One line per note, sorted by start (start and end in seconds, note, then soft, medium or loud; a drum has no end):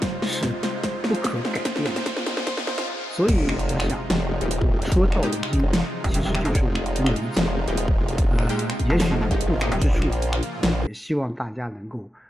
0.00 3.24 C3 medium
0.00 3.24 G#3 medium
0.00 3.24 D#4 medium
0.00 3.24 F4 medium
0.00 0.11 C5 medium
0.00 kick loud
0.00 snare medium
0.00 closed hi-hat medium
0.00 riser medium
0.12 0.21 F4 medium
0.22 0.31 F4 medium
0.22 snare medium
0.33 0.41 C5 medium
0.33 closed hi-hat medium
0.43 0.52 F4 medium
0.43 kick medium
0.43 snare medium
0.43 closed hi-hat medium
0.53 0.62 F4 medium
0.63 0.72 C5 medium
0.63 snare medium
0.63 closed hi-hat medium
0.74 0.82 F4 medium
0.84 0.93 C5 medium
0.84 kick loud
0.84 snare medium
0.84 closed hi-hat medium
0.94 1.03 F4 medium
1.04 1.13 F4 medium
1.04 snare medium
1.15 1.23 C5 medium
1.15 closed hi-hat medium
1.24 1.33 F4 medium
1.24 kick loud
1.24 snare medium
1.24 closed hi-hat medium
1.35 1.43 F4 medium
1.45 1.54 C5 medium
1.45 snare medium
1.55 1.64 F4 medium
1.55 closed hi-hat medium
1.65 1.74 C5 loud
1.65 kick loud
1.65 snare medium
1.65 closed hi-hat medium
1.76 1.84 F4 medium
1.76 snare medium
1.86 1.95 F4 medium
1.86 snare loud
1.96 2.04 C5 loud
1.96 snare medium
1.96 closed hi-hat medium
2.06 2.15 C5 loud
2.06 kick loud
2.06 snare medium
2.06 closed hi-hat medium
2.17 2.25 F4 medium
2.17 snare medium
2.26 2.35 F4 medium
2.26 snare loud
2.26 closed hi-hat medium
2.37 2.45 C5 medium
2.37 snare medium
2.47 2.56 C5 loud
2.47 kick loud
2.47 snare loud
2.47 closed hi-hat medium
2.47 swell medium
2.57 2.66 F4 medium
2.57 snare loud
2.67 2.76 C5 loud
2.67 snare loud
2.78 2.86 F4 medium
2.78 snare medium
2.78 closed hi-hat medium
3.28 3.88 F1 loud
3.28 9.78 C3 medium
3.28 9.78 G#3 medium
3.28 9.78 D#4 medium
3.28 10.87 F4 medium
3.28 kick loud
3.28 closed hi-hat medium
3.28 crash loud
3.28 impact medium
3.49 finger snap medium
3.59 closed hi-hat medium
3.69 closed hi-hat medium
3.80 finger snap medium
3.90 closed hi-hat medium
4.10 4.39 F1 loud
4.10 snare loud
4.10 closed hi-hat medium
4.41 4.80 D#1 medium
4.41 4.59 G#3 medium
4.41 4.59 D#4 medium
4.41 4.59 G4 medium
4.41 closed hi-hat medium
4.51 closed hi-hat medium
4.61 kick loud
4.82 5.21 F1 loud
4.82 closed hi-hat medium
4.92 kick loud
4.92 closed hi-hat medium
5.12 finger snap medium
5.23 5.34 G#3 medium
5.23 5.34 D#4 medium
5.23 5.34 G4 loud
5.23 closed hi-hat medium
5.33 closed hi-hat medium
5.43 finger snap medium
5.53 kick medium
5.53 closed hi-hat medium
5.64 5.82 F1 loud
5.73 snare loud
5.73 closed hi-hat medium
6.04 6.43 D#1 loud
6.04 kick medium
6.04 closed hi-hat medium
6.14 closed hi-hat medium
6.35 finger snap medium
6.45 6.53 F1 medium
6.45 closed hi-hat medium
6.55 7.15 F1 loud
6.55 kick loud
6.55 closed hi-hat medium
6.75 finger snap medium
6.86 closed hi-hat medium
6.96 closed hi-hat medium
7.06 finger snap medium
7.16 closed hi-hat medium
7.37 7.66 F1 loud
7.37 snare loud
7.37 closed hi-hat medium
7.68 8.07 D#1 medium
7.68 7.85 G#3 medium
7.68 7.85 D#4 medium
7.68 7.85 G4 medium
7.68 closed hi-hat medium
7.77 closed hi-hat medium
7.88 kick loud
8.08 8.48 F1 medium
8.08 closed hi-hat medium
8.18 kick loud
8.18 closed hi-hat medium
8.39 finger snap medium
8.49 8.60 G#3 medium
8.49 8.60 D#4 medium
8.49 8.60 G4 loud
8.49 closed hi-hat medium
8.59 closed hi-hat medium
8.70 finger snap medium
8.79 kick medium
8.79 closed hi-hat medium
8.90 9.29 F1 loud
9.00 snare loud
9.00 closed hi-hat medium
9.31 9.70 G#1 medium
9.31 9.42 G#3 medium
9.31 9.42 D#4 medium
9.31 9.42 G4 medium
9.31 kick medium
9.31 closed hi-hat medium
9.41 closed hi-hat medium
9.61 9.73 G#3 medium
9.61 9.73 D#4 medium
9.61 9.73 G4 loud
9.61 finger snap medium
9.72 9.80 D#1 loud
9.72 closed hi-hat medium
9.82 10.41 A#1 loud
9.82 10.87 C#3 medium
9.82 10.87 F3 medium
9.82 10.87 A#3 medium
9.82 kick loud
9.82 closed hi-hat medium
10.02 finger snap medium
10.12 closed hi-hat medium
10.22 closed hi-hat medium
10.33 finger snap medium
10.43 closed hi-hat medium
10.63 10.87 A#1 loud
10.63 snare loud
10.63 closed hi-hat medium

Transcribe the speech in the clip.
是不可改变的，所以我想我说《道德经》其实就是我的理解，呃，也许有不足之处，呃，也希望大家能够